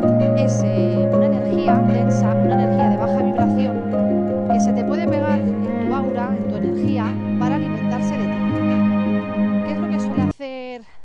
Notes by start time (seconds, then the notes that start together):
0.02 A#2 G#3 D#5
0.21 C#5
0.40 C5
0.59 C#5
0.77 F4
0.97 C#5
1.13 G#3 C#5
1.33 C#5
1.52 F4
1.68 A#2 F5
1.88 C#5
2.07 C5
2.26 C#5
2.44 F4
2.51 G5
2.63 C#5
2.79 G#3 G#5
3.01 C#5
3.19 F4
3.37 G#2 G#3 F5
3.57 C5
3.75 A#4
3.93 C5 D#5
4.10 F4
4.30 C5
4.49 G#3 F5
4.67 C5
4.87 F4
5.07 G#2 C#5
5.27 C5
5.46 A#4
5.65 A#3 C5
5.86 F4
5.95 G#3
6.05 C5
6.25 G3 G#3
6.45 C5
6.54 F3
6.64 F4
6.81 G#2 G#3 C4 D#4 D#5
7.40 D#3
8.50 G#2
9.06 G#3
10.15 G2 D#3 A#3 F4 D#5